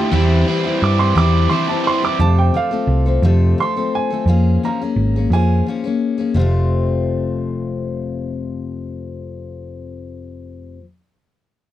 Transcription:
0.00 0.11 D3 medium
0.00 0.12 A3 medium
0.00 0.12 A3 soft
0.00 0.11 D4 medium
0.00 0.12 E4 soft
0.00 0.11 F4 medium
0.00 0.13 F4 soft
0.00 0.46 G4 medium
0.11 0.43 E2 medium
0.11 0.45 E3 medium
0.11 0.80 E3 medium
0.11 0.50 G3 medium
0.11 0.46 C4 medium
0.11 0.48 C4 medium
0.11 0.47 E4 medium
0.11 0.46 E4 medium
0.11 0.48 G4 medium
0.46 0.64 E3 medium
0.46 0.65 C4 medium
0.46 0.82 C4 medium
0.46 0.83 E4 medium
0.46 0.65 E4 medium
0.46 0.63 G4 medium
0.51 0.81 G3 medium
0.64 0.99 C4 soft
0.64 0.98 E4 soft
0.64 0.96 G4 medium
0.81 1.12 G2 medium
0.81 1.48 E3 medium
0.81 1.17 G3 medium
0.81 1.16 C4 medium
0.81 1.15 E4 medium
0.81 0.99 D6 medium
0.97 1.15 C4 soft
0.97 1.16 E4 soft
0.97 1.16 G4 soft
0.97 1.15 C6 medium
1.15 1.46 E2 medium
1.15 1.48 E3 medium
1.15 1.50 G3 medium
1.15 1.49 C4 medium
1.15 1.50 C4 medium
1.15 1.52 E4 medium
1.15 1.50 E4 medium
1.15 1.51 G4 medium
1.15 1.33 D6 medium
1.49 1.67 E3 medium
1.49 2.17 E3 medium
1.49 1.87 G3 medium
1.49 1.68 C4 medium
1.49 1.85 C4 medium
1.49 1.68 E4 medium
1.49 1.83 E4 medium
1.49 1.66 G4 medium
1.49 1.66 C6 medium
1.67 2.04 C4 soft
1.67 2.02 E4 soft
1.67 2.01 G4 medium
1.67 1.84 A5 medium
1.84 2.19 G3 medium
1.84 2.18 C4 medium
1.84 2.17 E4 medium
1.84 2.02 C6 medium
2.02 2.19 C4 soft
2.02 2.20 E4 soft
2.02 2.20 G4 soft
2.02 2.20 D6 medium
2.19 2.54 F2 medium
2.19 2.49 F2 medium
2.19 2.55 C3 medium
2.19 2.53 F3 medium
2.19 2.54 A3 medium
2.19 2.55 C4 medium
2.19 2.55 A4 medium
2.19 2.36 A5 medium
2.39 2.54 G5 medium
2.54 2.72 F3 medium
2.54 2.72 A3 medium
2.54 2.71 C4 medium
2.54 2.70 A4 medium
2.54 3.23 F5 medium
2.71 3.07 F3 soft
2.71 3.07 A3 soft
2.71 3.06 C4 medium
2.71 3.05 A4 medium
2.87 3.18 C2 medium
3.06 3.23 F3 soft
3.06 3.24 A3 soft
3.06 3.24 C4 soft
3.06 3.23 A4 soft
3.22 3.53 F2 medium
3.22 3.58 F2 medium
3.22 3.59 C3 medium
3.22 3.57 F3 medium
3.22 3.59 A3 medium
3.22 3.59 C4 medium
3.22 3.59 A4 medium
3.58 3.75 F3 soft
3.58 3.77 A3 medium
3.58 3.76 C4 medium
3.58 3.93 C6 medium
3.62 3.75 A4 medium
3.76 4.12 F3 soft
3.76 4.12 A3 soft
3.76 4.11 C4 soft
3.76 4.09 A4 medium
3.95 4.61 G#5 medium
4.10 4.26 F3 soft
4.10 4.28 A3 soft
4.10 4.29 C4 soft
4.10 4.28 A4 soft
4.26 4.56 F2 medium
4.26 4.62 F3 medium
4.26 4.63 A#3 medium
4.26 4.63 C#4 medium
4.26 4.63 G#4 medium
4.63 4.80 F3 medium
4.63 4.81 A#3 medium
4.63 4.81 C#4 medium
4.63 4.80 G#4 medium
4.63 5.31 A#5 medium
4.81 5.16 A#3 soft
4.81 5.16 C#4 soft
4.81 5.15 G#4 soft
4.96 5.26 G#1 medium
5.16 5.32 A#3 soft
5.16 5.32 C#4 soft
5.16 5.32 G#4 soft
5.30 5.61 F2 medium
5.30 5.65 F3 medium
5.30 5.67 A#3 medium
5.30 5.67 C#4 medium
5.30 5.67 G#4 medium
5.30 5.66 G#5 medium
5.67 5.84 F3 soft
5.67 5.85 A#3 soft
5.67 5.84 C#4 medium
5.67 5.83 G#4 medium
5.84 6.19 A#3 soft
5.84 6.18 C#4 soft
5.84 6.17 G#4 medium
6.18 6.37 A#3 soft
6.18 6.36 C#4 soft
6.18 6.35 G#4 medium
6.34 10.74 F1 medium
6.34 10.78 F2 medium
6.34 10.79 C3 medium
6.34 10.81 F3 medium
6.39 10.83 A3 medium
6.39 10.84 C4 medium
6.39 10.85 F4 medium

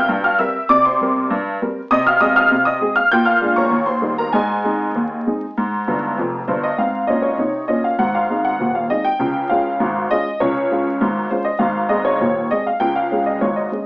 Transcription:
0.00 0.12 C3 medium
0.00 0.12 G3 soft
0.00 0.12 C4 soft
0.00 0.11 A#4 medium
0.00 0.11 E5 medium
0.00 0.12 F5 medium
0.00 0.23 G5 medium
0.00 0.11 C6 medium
0.00 0.11 E6 medium
0.00 0.12 F6 medium
0.00 0.24 G6 loud
0.09 0.35 G2 medium
0.24 0.39 F5 medium
0.24 0.39 F6 medium
0.39 0.56 G3 medium
0.39 0.56 C4 soft
0.39 0.57 A#4 medium
0.39 0.68 E5 medium
0.39 0.69 E6 medium
0.69 0.95 C3 medium
0.69 0.84 D5 medium
0.69 0.84 D6 loud
0.85 1.00 C5 medium
0.85 1.00 C6 medium
1.01 1.17 G3 medium
1.01 1.18 C4 soft
1.01 1.18 A#4 medium
1.30 1.56 G2 medium
1.62 1.78 G3 medium
1.62 1.78 C4 medium
1.62 1.78 A#4 medium
1.91 2.17 C3 medium
1.91 2.05 D#5 medium
1.91 2.06 D#6 loud
2.06 2.21 F5 medium
2.06 2.21 F6 loud
2.20 2.37 G#3 soft
2.20 2.38 C4 medium
2.20 2.38 G#4 medium
2.20 2.35 D#5 medium
2.20 2.36 D#6 loud
2.36 2.64 F5 medium
2.36 2.66 F6 loud
2.52 2.77 C3 medium
2.65 2.94 D#5 medium
2.65 2.96 D#6 medium
2.81 2.98 G#3 soft
2.81 2.98 C4 soft
2.81 2.98 G#4 medium
2.96 3.10 F5 medium
2.96 3.11 F6 medium
3.12 3.38 A#2 medium
3.12 3.26 G5 medium
3.12 3.27 G6 loud
3.25 3.55 F5 medium
3.25 3.56 F6 medium
3.42 3.58 G#3 soft
3.42 3.58 D4 soft
3.42 3.59 F4 medium
3.56 3.86 C#5 medium
3.56 3.86 A#5 medium
3.56 3.87 C#6 medium
3.71 3.97 D#2 medium
3.86 4.15 C5 medium
3.86 4.17 C6 medium
4.02 4.19 G3 soft
4.02 4.19 A#3 soft
4.02 4.19 D#4 soft
4.18 4.33 A#4 medium
4.18 4.33 A#5 medium
4.33 4.59 G#2 medium
4.33 6.44 G#4 medium
4.33 6.44 D#5 medium
4.33 6.47 G#5 medium
4.64 4.81 G#3 soft
4.64 4.81 C4 soft
4.64 4.82 D#4 soft
4.95 5.21 D#2 medium
5.27 5.43 G#3 soft
5.27 5.43 C4 soft
5.27 5.44 D#4 soft
5.58 5.83 G#2 medium
5.88 6.10 G1 medium
5.88 6.10 G2 medium
6.18 6.41 F1 medium
6.18 6.40 F2 medium
6.48 6.71 G1 medium
6.48 6.71 G2 medium
6.48 6.63 C5 medium
6.64 6.78 D#5 medium
6.78 7.02 G#2 medium
6.78 7.03 C4 medium
6.78 7.08 F5 medium
7.07 7.32 A#2 medium
7.07 7.33 C#4 medium
7.07 7.23 D#5 medium
7.22 7.68 C#5 medium
7.38 7.62 C3 medium
7.38 7.63 D#4 medium
7.68 7.93 A#2 medium
7.68 7.94 C#4 medium
7.68 7.83 D#5 medium
7.84 7.99 F5 medium
7.99 8.25 G#1 medium
7.99 8.24 G#2 medium
7.99 8.14 F#5 medium
8.15 8.45 F5 medium
8.30 8.46 G#3 soft
8.30 8.47 C4 soft
8.30 8.47 D#4 soft
8.45 8.75 F#5 medium
8.60 8.85 D#1 medium
8.60 8.86 D#2 medium
8.75 8.90 F5 medium
8.90 9.06 G#3 soft
8.90 9.07 C4 soft
8.90 9.07 D#4 soft
8.90 9.05 D#5 medium
9.04 9.50 G5 medium
9.19 9.45 C#2 medium
9.19 9.45 C#3 medium
9.49 9.67 G#3 soft
9.49 9.67 C#4 soft
9.49 9.67 F4 medium
9.49 10.10 F5 medium
9.80 10.06 G#1 medium
9.80 10.06 G#2 medium
10.11 10.28 G#3 medium
10.11 10.28 C#4 soft
10.11 10.28 F4 medium
10.11 10.41 D#5 medium
10.40 10.66 C#2 medium
10.40 10.66 C#3 medium
10.40 11.01 C#5 medium
10.71 10.87 G#3 soft
10.71 10.88 C#4 soft
10.71 10.88 F4 medium
11.01 11.26 G#1 medium
11.01 11.26 G#2 medium
11.30 11.47 G#3 soft
11.30 11.48 C#4 soft
11.30 11.48 F4 medium
11.30 11.46 C5 medium
11.45 11.60 D#5 medium
11.59 11.86 G#1 medium
11.59 11.86 G#2 medium
11.59 11.90 F5 medium
11.89 12.06 G#3 soft
11.89 12.07 C4 soft
11.89 12.07 G#4 soft
11.89 12.05 D#5 medium
12.05 12.51 C#5 medium
12.21 12.47 D#1 medium
12.21 12.47 D#2 medium
12.51 12.68 G#3 soft
12.51 12.68 C4 soft
12.51 12.68 G#4 soft
12.51 12.66 D#5 medium
12.67 12.82 F5 medium
12.80 13.06 C#2 medium
12.80 13.07 C#3 medium
12.80 12.96 G5 medium
12.95 13.26 F5 medium
13.11 13.28 G#3 soft
13.11 13.28 C#4 soft
13.11 13.29 G#4 soft
13.26 13.42 D#5 medium
13.41 13.68 G#1 medium
13.41 13.68 G#2 medium
13.41 13.57 C#5 medium
13.56 13.86 D#5 medium
13.72 13.86 G#3 soft
13.72 13.86 C#4 soft
13.72 13.86 G#4 soft

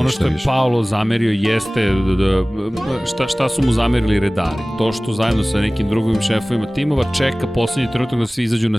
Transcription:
0.00 0.14 A1 medium
0.00 0.13 A3 medium
0.00 0.16 A4 medium
0.14 1.01 G1 medium
0.14 1.00 G3 medium
0.14 0.98 G4 medium
0.58 1.00 D4 soft
1.01 1.57 D2 medium
1.01 1.43 G3 soft
1.45 1.65 A3 soft
1.45 1.86 D4 soft
1.45 1.65 F#4 medium
1.65 2.70 A#3 medium
1.65 2.76 F4 medium
1.88 2.44 A#1 loud
1.88 2.30 A#3 medium
2.31 3.00 F4 soft
2.31 3.00 A#4 soft
2.31 3.00 D5 soft
2.73 3.02 F2 medium
2.73 3.56 F3 medium
2.73 3.56 D4 medium
2.73 3.57 A#4 medium
3.17 3.51 F4 soft
3.17 3.52 A#4 soft
3.17 3.52 D5 medium
3.59 4.14 A#1 loud
3.59 4.41 A#3 medium
3.59 4.40 D4 medium
3.59 4.48 A4 loud
4.01 4.69 G4 soft
4.01 4.69 A4 soft
4.01 4.69 D5 medium
4.44 4.71 D2 medium
4.44 5.26 A#2 medium
4.44 4.50 A3 medium
4.44 4.50 F4 medium
4.50 4.57 G3 medium
4.50 4.57 D#4 medium
4.58 5.04 A3 medium
4.58 5.03 F4 medium
4.85 5.19 G4 soft
4.85 5.19 A4 soft
4.85 5.19 A#4 medium
5.22 5.28 D4 medium
5.22 5.29 A#4 medium
5.28 5.83 C2 loud
5.28 6.10 C4 medium
5.28 6.09 C4 medium
5.28 6.14 A4 loud
5.70 6.38 G4 soft
5.70 6.38 C5 soft
5.70 6.39 E5 medium
6.12 6.40 G2 medium
6.12 6.96 G3 medium
6.12 6.94 C4 medium
6.12 7.02 G4 medium
6.55 6.89 G4 soft
6.55 6.89 C5 soft
6.55 6.89 E5 medium
6.96 7.52 F2 loud
6.96 7.81 F3 medium
6.96 7.59 A3 medium
7.02 7.66 F4 medium
7.40 8.09 F4 soft
7.40 8.09 A4 soft
7.40 8.09 C5 soft
7.64 8.23 A3 medium
7.64 8.25 F4 medium
7.82 8.10 C2 medium
7.82 8.26 C3 medium

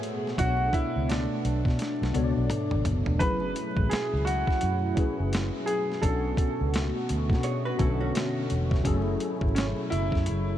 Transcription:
0.00 0.25 A2 medium
0.00 5.99 B2 medium
0.00 0.26 A3 medium
0.00 5.99 A3 medium
0.00 0.26 B3 medium
0.00 3.16 B3 medium
0.00 0.27 G#4 medium
0.00 0.35 G#4 medium
0.00 0.39 C5 medium
0.00 0.31 C#5 medium
0.00 closed hi-hat medium
0.27 snare soft
0.36 0.69 B1 loud
0.36 1.66 B2 medium
0.36 1.66 B3 medium
0.36 3.17 D4 medium
0.36 1.67 D4 medium
0.36 0.74 F#4 loud
0.36 1.67 A4 medium
0.36 kick loud
0.36 closed hi-hat medium
0.40 1.68 C#5 medium
0.73 1.10 E4 loud
0.73 kick loud
0.73 closed hi-hat medium
0.96 1.26 C#2 medium
1.09 2.81 D4 medium
1.09 snare loud
1.09 closed hi-hat medium
1.45 1.63 B1 loud
1.45 closed hi-hat medium
1.65 1.77 B2 loud
1.65 kick medium
1.65 snare soft
1.79 snare medium
1.79 closed hi-hat medium
2.02 2.13 B1 medium
2.02 snare medium
2.12 2.33 C#2 loud
2.12 3.07 B2 medium
2.12 3.08 B3 medium
2.12 3.09 D4 medium
2.12 3.09 A4 medium
2.12 closed hi-hat medium
2.12 high tom medium
2.17 2.24 C#5 medium
2.24 3.13 D5 medium
2.37 2.48 B1 medium
2.50 closed hi-hat medium
2.50 mid tom medium
2.71 2.84 G#1 medium
2.71 mid tom medium
2.85 3.04 F#1 medium
2.85 closed hi-hat medium
2.85 floor tom medium
3.06 3.21 E1 medium
3.06 floor tom medium
3.18 3.51 F#1 loud
3.18 4.48 F#3 medium
3.18 6.00 F#3 medium
3.18 4.49 C#4 medium
3.18 6.00 E4 medium
3.18 4.49 E4 medium
3.18 4.50 G#4 medium
3.18 3.92 B4 medium
3.18 kick loud
3.18 closed hi-hat medium
3.23 4.51 A3 medium
3.56 closed hi-hat medium
3.77 3.89 A1 medium
3.77 kick medium
3.90 4.23 G#4 medium
3.90 muted fingered electric bass stroke soft
3.90 snare loud
3.90 closed hi-hat medium
4.13 4.43 C#2 medium
4.25 5.71 F#4 medium
4.25 closed hi-hat medium
4.47 kick medium
4.47 snare soft
4.61 4.92 F#2 medium
4.61 closed hi-hat medium
4.94 5.90 F#3 medium
4.94 5.90 C#4 medium
4.94 5.91 E4 medium
4.94 5.91 G#4 medium
4.94 kick loud
4.94 closed hi-hat medium
4.99 5.92 B4 medium
5.20 5.49 F#1 medium
5.33 snare loud
5.33 closed hi-hat medium
5.66 6.03 G#4 medium
5.66 closed hi-hat medium
5.92 snare soft
6.00 6.33 B1 loud
6.00 7.30 B2 medium
6.00 10.58 B2 medium
6.00 10.58 A3 medium
6.00 7.31 B3 medium
6.00 8.82 B3 medium
6.00 7.31 C#4 medium
6.00 7.32 D4 medium
6.00 8.82 F#4 medium
6.00 6.69 A4 medium
6.00 kick loud
6.00 closed hi-hat medium
6.05 7.32 A4 medium
6.37 kick loud
6.37 closed hi-hat medium
6.61 6.90 C#2 medium
6.74 snare loud
6.74 closed hi-hat medium
7.09 7.32 D2 medium
7.09 closed hi-hat medium
7.30 7.72 B2 loud
7.30 kick medium
7.30 snare soft
7.43 7.65 G#4 medium
7.43 7.64 C#5 medium
7.43 closed hi-hat medium
7.65 7.79 F#4 medium
7.65 7.78 B4 medium
7.77 8.10 B1 medium
7.77 8.72 B2 medium
7.77 8.74 D3 medium
7.77 8.73 B3 medium
7.77 8.73 C#4 medium
7.77 8.00 E4 medium
7.77 7.99 A4 medium
7.77 kick medium
7.77 closed hi-hat medium
7.81 8.74 A4 medium
8.00 8.81 C#4 medium
8.00 8.81 F#4 medium
8.15 snare loud
8.15 closed hi-hat medium
8.50 8.81 E1 medium
8.50 closed hi-hat medium
8.71 kick loud
8.71 snare soft
8.83 9.15 F#1 loud
8.83 10.13 F#3 medium
8.83 10.58 F#3 medium
8.83 10.13 C#4 medium
8.83 10.14 E4 medium
8.83 10.58 E4 medium
8.83 10.14 G#4 medium
8.83 kick loud
8.83 closed hi-hat medium
8.87 10.15 A4 medium
9.20 closed hi-hat medium
9.41 9.72 G#1 medium
9.41 kick medium
9.55 9.63 C#4 medium
9.55 snare loud
9.55 closed hi-hat medium
9.90 10.10 F#1 medium
9.90 10.58 E4 loud
9.90 closed hi-hat medium
10.12 10.29 F#2 loud
10.12 kick medium
10.12 snare soft
10.26 10.57 F#1 loud
10.26 closed hi-hat medium

